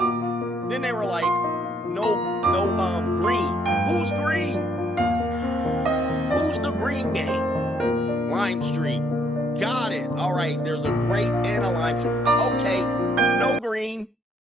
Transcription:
<<
  \new Staff \with { instrumentName = "Grand piano" } { \time 6/8 \key bes \major \tempo 4. = 44 d'''4. c'''4 bes''8 | d'''4 c'''8 g''4 r8 | f''4 ees''8 d''4 c''8 | bes'4. r4. |
r4. <d'' bes'' d'''>4 <g'' g'''>8 | }
  \new Staff \with { instrumentName = "Grand piano" } { \time 6/8 \key bes \major bes,16 f'16 bes16 f16 f'16 bes16 f'16 ees'16 f'16 f16 bes16 f'16 | f,16 a16 f'16 f16 f'16 f16 g,16 bes16 d'16 f16 d'16 f16 | ees,16 bes16 c'16 ees16 c'16 ees16 f,16 a16 c'16 ees16 c'16 ees16 | bes,16 d'16 bes16 d16 d'16 bes16 d'16 c'16 d'16 d16 bes16 d'16 |
<bes,, bes,>16 d'16 f'16 bes16 f'16 bes16 d'16 c'16 d'16 f16 bes16 d'16 | }
>>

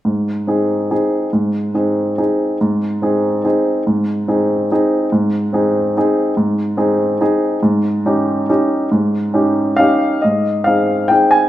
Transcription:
\new Staff \with { instrumentName = "Grand piano" } { \time 3/4 \key aes \major \tempo 4 = 141 << { r2. | r2. | r2. | r2. |
r2. | r2. | r2. | r2 f''4 |
ees''4 f''4 g''8 aes''8 | } \\ { aes,4 <c' ees' aes'>4 <c' ees' aes'>4 | aes,4 <c' ees' aes'>4 <c' ees' aes'>4 | aes,4 <c' ees' aes'>4 <c' ees' aes'>4 | aes,4 <c' ees' aes'>4 <c' ees' aes'>4 |
aes,4 <c' ees' aes'>4 <c' ees' aes'>4 | aes,4 <c' ees' aes'>4 <c' ees' aes'>4 | aes,4 <des' ees' g'>4 <des' ees' g'>4 | aes,4 <des' ees' g'>4 <des' ees' g'>4 |
aes,4 <c' ees' aes'>4 <c' ees' aes'>4 | } >> }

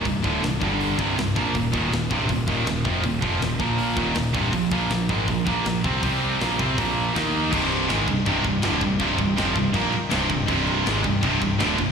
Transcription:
<<
  \new Staff \with { instrumentName = "Analog synth pad" } { \clef bass \time 4/4 \key c \minor \tempo 4 = 161 r1 | r1 | r1 | r1 |
r1 | <c ees g ees' g'>1~ | <c ees g ees' g'>1~ | <c ees g ees' g'>1 | }
  \new Staff \with { instrumentName = "Distorted electric guitar" } { \clef bass \time 4/4 \key c \minor <c, g,>8 <d, a, d>8 <c, g,>8 <g, d g>4 <c, g, c>8 <c, g,>8 <bes, f bes>8 | <ees, bes,>8 <ees, bes, ees>8 <ees, bes,>8 <c, g, c>8 <ees, bes,>8 <ees, bes, ees>8 <ees, bes,>8 <f, c f>8 | <ees, bes,>8 <f, c f>8 <ees, bes,>8 <bes, f bes>4 <ees, bes, ees>8 <ees, bes,>8 <c, g, c>8 | <bes, f>8 <bes, f bes>8 <bes, f>8 <aes, ees aes>8 <bes, f>8 <bes, f bes>8 <bes, f>8 <c g c'>8 |
<c g c'>4 <bes, f bes>8 <c g c'>8 <bes, f bes>4 <ees bes ees'>4 | <c, g, c>4 <aes, ees aes>8 <c, g,>8 <c, g, c>8 <c, g,>8 <d, a, d>8 <c, g,>8 | <c, g, c>8 <c, g,>8 <f, c f>8 <c, g,>8 <bes, f bes>8 r8 <c, g, c>8 <c, g,>8 | <c, g, c>4 <aes, ees aes>8 <c, g,>8 <c, g, c>8 <c, g,>8 <d, a, d>8 <c, g,>8 | }
  \new Staff \with { instrumentName = "Distorted electric guitar" } { \clef bass \time 4/4 \key c \minor <c, g,>8 <d, a, d>8 <c, g,>8 <g, d g>4 <c, g, c>8 <c, g,>8 <bes, f bes>8 | <ees, bes,>8 <ees, bes, ees>8 <ees, bes,>8 <c, g, c>8 <ees, bes,>8 <ees, bes, ees>8 <ees, bes,>8 <f, c f>8 | <ees, bes,>8 <f, c f>8 <ees, bes,>8 <bes, f bes>4 <ees, bes, ees>8 <ees, bes,>8 <c, g, c>8 | <bes, f>8 <bes, f bes>8 <bes, f>8 <aes, ees aes>8 <bes, f>8 <bes, f bes>8 <bes, f>8 <c g c'>8 |
<c g c'>4 <bes, f bes>8 <c g c'>8 <bes, f bes>4 <ees bes ees'>4 | <c, g, c>4 <aes, ees aes>8 <c, g,>8 <c, g, c>8 <c, g,>8 <d, a, d>8 <c, g,>8 | <c, g, c>8 <c, g,>8 <f, c f>8 <c, g,>8 <bes, f bes>8 r8 <c, g, c>8 <c, g,>8 | <c, g, c>4 <aes, ees aes>8 <c, g,>8 <c, g, c>8 <c, g,>8 <d, a, d>8 <c, g,>8 | }
  \new Staff \with { instrumentName = "Distorted electric guitar" } { \clef bass \time 4/4 \key c \minor r1 | r1 | r1 | r1 |
r1 | <c, g, c>4 <aes, ees aes>8 <c, g,>8 <c, g, c>8 <c, g,>8 <d, a, d>8 <c, g,>8 | <c, g, c>8 <c, g,>8 <f, c f>8 <c, g,>8 <bes, f bes>8 r8 <c, g, c>8 <c, g,>8 | <c, g, c>4 <aes, ees aes>8 <c, g,>8 <c, g, c>8 <c, g,>8 <d, a, d>8 <c, g,>8 | }
  \new Staff \with { instrumentName = "Picked electric bass" } { \clef bass \time 4/4 \key c \minor c,,8 d,,8 c,,8 g,,4 c,,8 c,,8 bes,,8 | ees,,8 ees,,8 ees,,8 c,,8 ees,,8 ees,,8 ees,,8 f,,8 | ees,,8 f,,8 ees,,8 bes,,4 ees,,8 ees,,8 c,,8 | bes,,8 bes,,8 bes,,8 aes,,8 bes,,8 bes,,8 bes,,8 c,8 |
c,4 bes,,8 c,8 bes,,4 ees,4 | c,,4 aes,,8 c,,8 c,,8 c,,8 d,,8 c,,8 | c,,8 c,,8 f,,8 c,,8 bes,,8 r8 c,,8 c,,8 | c,,4 aes,,8 c,,8 c,,8 c,,8 d,,8 c,,8 | }
  \new DrumStaff \with { instrumentName = "Drums" } \drummode { \time 4/4 <hho bd>8 bd8 <hho sn>8 bd8 hho8 bd8 <hho sn>8 bd8 | <hho bd>8 bd8 <hho sn>8 bd8 <hho bd>8 bd8 <hho sn>8 bd8 | <hho bd>8 bd8 <hho sn>8 bd8 hho8 bd8 <hho sn>8 bd8 | <hho bd>8 bd8 <hho sn>8 bd8 <hho bd>8 bd8 <hho sn>8 bd8 |
<hho bd>4 <hho sn>8 bd8 <hho bd>4 <hho sn>4 | <cymc bd>8 cymc8 <cymc sn>8 <cymc bd>8 <cymc bd>8 <cymc bd>8 <cymc sn>8 <cymc bd>8 | <cymc bd>8 <cymc bd>8 <cymc sn>8 <cymc bd>8 <cymc bd>8 cymc8 <cymc sn>8 <cymc bd>8 | <cymc bd>8 cymc8 <cymc sn>8 <cymc bd>8 <cymc bd>8 <cymc bd>8 <cymc sn>8 <cymc bd>8 | }
>>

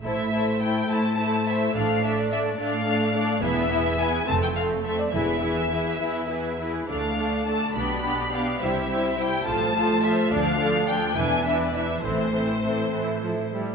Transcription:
<<
  \new Staff \with { instrumentName = "Violin section" } { \time 6/8 \key a \minor \tempo 4. = 70 e''4 g''8 a''4 e''8 | f''8 e''16 d''16 e''8 f''4. | e''4 gis''8 a''16 g''16 f''8 e''16 d''16 | e''2~ e''8 r8 |
f''4 a''8 b''4 f''8 | e''4 g''8 a''4 e''8 | f''4 g''8 gis''8 e''16 d''16 e''8 | c''2~ c''8 r8 | }
  \new Staff \with { instrumentName = "Violin section" } { \time 6/8 \key a \minor <a' c''>8 <a' c''>8 <a' c''>8 <a' c''>8 <a' c''>8 <a' c''>8 | <a' d''>8 <a' d''>8 <a' d''>8 <a' d''>8 <a' d''>8 <a' d''>8 | <gis' b'>8 <gis' b'>8 <gis' b'>8 a'8 a'8 a'8 | <gis' b'>8 <gis' b'>8 <gis' b'>8 <gis' b'>8 <gis' b'>8 <gis' b'>8 |
<a' d''>8 <a' d''>8 <a' d''>8 <g' d''>8 <g' d''>8 <g' d''>8 | <g' c''>8 <g' c''>8 <g' c''>8 <a' c''>8 <a' c''>8 <a' c''>8 | <a' d''>8 <a' d''>8 <a' d''>8 <e' b'>8 <e' b'>8 <e' b'>8 | <e' a'>8 <e' a'>8 <e' a'>8 <e' a'>8 <e' a'>8 <e' a'>8 | }
  \new Staff \with { instrumentName = "Viola section" } { \time 6/8 \key a \minor <a e'>8 <a e'>8 <a e'>8 <a e'>8 <a e'>8 <a e'>8 | <a d'>8 <a d'>8 <a d'>8 <a d'>8 <a d'>8 <a d'>8 | <b e'>8 <b e'>8 <b e'>8 <a c'>8 <a c'>8 <a c'>8 | <e e'>8 <e e'>8 <e e'>8 <e e'>8 <e e'>8 <e e'>8 |
<a d'>8 <a d'>8 <a d'>8 <b d'>8 <b d'>8 <b d'>8 | <g e'>8 <g e'>8 <g e'>8 <f f'>8 <f f'>8 <f f'>8 | <f d'>8 <f d'>8 <f d'>8 <e d'>8 <e d'>8 <e d'>8 | <e c'>8 <e c'>8 <e c'>8 e8 f8 g8 | }
  \new Staff \with { instrumentName = "Cello section" } { \clef bass \time 6/8 \key a \minor a,4. a,4. | a,4. a,4. | e,4. f,4. | e,4. e,4. |
d,4. b,4. | c4. a,4. | d,4. e,4. | a,4. a,4. | }
  \new Staff \with { instrumentName = "Double bass section" } { \clef bass \time 6/8 \key a \minor a,,4 r2 | a,,4 r2 | e,,4 r8 f,,4 r8 | e,,4 r2 |
d,4 r8 b,,4 r8 | c,4 r8 a,,4 r8 | d,4 r8 e,,4 r8 | a,,4 r2 | }
>>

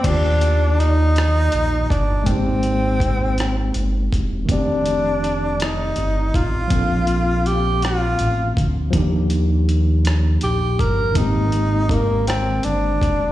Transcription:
<<
  \new Staff \with { instrumentName = "Clean electric guitar" } { \time 6/8 \key ees \lydian \tempo 4. = 54 d''16 r2 r8. | r2. | r2. | r2. |
r2. | r2. | }
  \new Staff \with { instrumentName = "Tenor saxophone" } { \time 6/8 \key ees \lydian d'4 ees'4. d'8 | c'2~ c'8 r8 | d'4. ees'4 f'8~ | f'4 g'8 f'4 r8 |
r2 g'8 bes'8 | ees'4 bes8 c'8 d'4 | }
  \new Staff \with { instrumentName = "Tine electric piano" } { \time 6/8 \key ees \lydian <ees bes f' g' d''>2. | <aes bes c' ees' g'>2. | <ees a c' g' d''>2. | <f bes c' d' a'>2. |
<f bes d' ees' g'>2. | <ees aes bes c' g'>2. | }
  \new Staff \with { instrumentName = "Analog synth bass" } { \clef bass \time 6/8 \key ees \lydian ees,2 bes,,8 g,,8 | aes,,2 g,,8 e,,8 | f,,2 g,,8 a,,8 | bes,,2 a,,8 d,8 |
ees,2 bes,,8 g,,8 | aes,,2 g,,8 e,,8 | }
  \new DrumStaff \with { instrumentName = "Drums" } \drummode { \time 6/8 <cymc hh bd>8 hh8 hh8 <hh ss>8 hh8 <hh bd>8 | <hh bd>8 hh8 <hh bd>8 <hh ss>8 hh8 <hh bd>8 | <hh bd>8 hh8 hh8 <hh ss>8 hh8 <hh bd>8 | <hh bd>8 hh8 hh8 <hh ss>8 hh8 <hh bd>8 |
<hh bd>8 hh8 hh8 <hh ss>8 hh8 <hh bd>8 | <hh bd>8 hh8 <hh bd>8 <hh ss>8 hh8 <hh bd>8 | }
>>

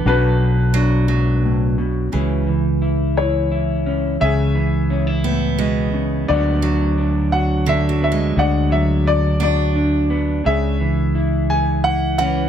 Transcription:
<<
  \new Staff \with { instrumentName = "Grand piano" } { \time 6/8 \key cis \phrygian \tempo 4. = 58 << { b'2~ b'8 r8 | r4. cis''4. | e''2 r4 | d''4. fis''8 e''8 e''8 |
fis''8 e''8 d''8 d''4 r8 | e''4. gis''8 fis''8 fis''8 | } \\ { <d' fis'>2~ <d' fis'>8 r8 | r4. e'4. | gis'2 r4 | fis'4. r4. |
d''4. r4. | gis'4. r4. | } >> }
  \new Staff \with { instrumentName = "Clean electric guitar" } { \time 6/8 \key cis \phrygian << { a'4 d'2 | gis'4 e'8 gis'8 e'8 cis'8 | gis'4 cis'16 e'4.~ e'16 | <fis b d' fis'>4 d'8 fis'8 d'8 b8 |
fis'4 d'8 fis'8 d'8 b8 | gis'4 e'8 gis'8 e'8 cis'8 | } \\ { b,4. gis,8 a,8 b,8 | cis8 e2~ e8 | cis8 e4 a,8 b,8 cis8 | d8 fis2~ fis8 |
d8 fis2~ fis8 | cis8 e2~ e8 | } >> }
  \new Staff \with { instrumentName = "Steel-string acoustic guitar" } { \clef bass \time 6/8 \key cis \phrygian b8 r8 fis8 fis4. | e2~ e8 r8 | r4. b8 gis4~ | gis8 fis4. d16 fis16 gis8~ |
gis4. d'4.~ | d'8 r2 e8 | }
  \new Staff \with { instrumentName = "Fretless electric bass" } { \clef bass \time 6/8 \key cis \phrygian b,,2. | cis,2. | cis,2. | d,2. |
d,2. | cis,2. | }
>>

